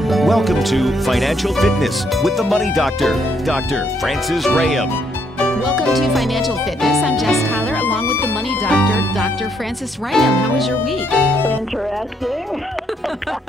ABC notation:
X:1
M:3/4
L:1/16
Q:1/4=126
K:G
V:1 name="Violin"
z4 g4 g4 | B3 c d3 e f g2 c- | c2 e2 a2 f2 g4 | a2 f2 b2 a2 g2 f2 |
e2 d2 e2 g2 f4 | [K:Gm] a4 c'2 d'2 a2 c'2 | b2 a2 g2 z6 | c3 d e3 f ^f2 =e2 |]
V:2 name="Violin"
z4 B4 B4 | d2 z8 z2 | c2 z8 z2 | d2 z6 d2 z2 |
c2 z6 A2 z2 | [K:Gm] ^F2 z8 z2 | G2 z8 z2 | A2 z6 A2 z2 |]
V:3 name="Viola"
A,4 G,6 z2 | B2 z8 z2 | A2 z8 z2 | F2 z6 G2 z2 |
G2 z6 D2 z2 | [K:Gm] D2 z8 z2 | D2 z8 z2 | E2 z6 G2 z2 |]
V:4 name="Cello" clef=bass
G,,4 z8 | G,,4 z8 | C,4 z8 | C,4 z4 B,,4 |
C,4 z4 D,4 | [K:Gm] A,,4 z8 | G,,4 z8 | C,4 z4 ^C,4 |]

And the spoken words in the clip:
Welcome to Financial Fitness with the Money Doctor, Dr. Francis Rayam. Welcome to Financial Fitness. I'm Jess Tyler, along with the Money Doctor, Dr. Francis Rayam. How was your week? Interesting.